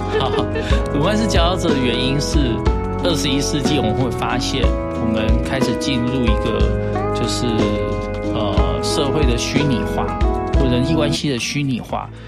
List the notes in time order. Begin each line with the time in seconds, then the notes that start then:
Already playing: F#1 F#3 G#3 C4 D#4 F#4 G#4 C5 F#5 G#5 D#6
0.05 G#4, closed hi-hat
0.37 F#1 D#4, closed hi-hat
0.70 G#1 G#3 B3 B4 C#5 E5 C#6, kick, closed hi-hat
1.03 B3 E4, closed hi-hat
1.36 E4, kick, closed hi-hat
1.68 F#1 G#3 B3 B4, snare, closed hi-hat
2.01 G#4, closed hi-hat
2.33 E1 E4, kick, closed hi-hat
2.65 F#1 F#3 C#4 A4 E5 F#5, kick, closed hi-hat
2.99 C#4, closed hi-hat
3.32 E4, closed hi-hat
3.64 E1 F#3 C#4 F#4, snare, closed hi-hat
3.97 A4, closed hi-hat
4.29 F#1 C#4 E4, closed hi-hat
4.63 E2 B3 E4 G#4 C#5 D#5 B5 D#6, kick, closed hi-hat
4.96 B3, closed hi-hat
5.29 D#4, kick, closed hi-hat
5.61 D#2 B3 D#4 B4, snare, closed hi-hat
5.94 G#4, closed hi-hat
6.27 F#1 D#4 G#4 C5, kick, closed hi-hat
6.59 G#1 F#3 G#3 F#5 C6, kick, closed hi-hat
6.93 C4 D#4 G#4, closed hi-hat
7.26 D#4, snare, closed hi-hat
7.57 F#1 G#3 C4, snare, closed hi-hat
7.62 C5
7.92 G#4, closed hi-hat
8.24 F#1 D#4, closed hi-hat
8.56 G#1 G#3 B3 G#4 B4 G#5 C#6 E6, kick, closed hi-hat
8.90 B3 E4, closed hi-hat
9.23 E4, kick, closed hi-hat
9.55 F#1 G#3 B3, snare, closed hi-hat
9.60 B4
9.87 G#4, closed hi-hat
10.08 G#4
10.21 F#1 E4 F#4, kick, closed hi-hat
10.53 E1 E3 B3 E4 D#6, kick, closed hi-hat
10.86 B3, closed hi-hat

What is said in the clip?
好，鲁曼是佼佼者的原因是，二十一世纪我们会发现，我们开始进入一个就是。呃，社会的虚拟化或人际关系的虚拟化，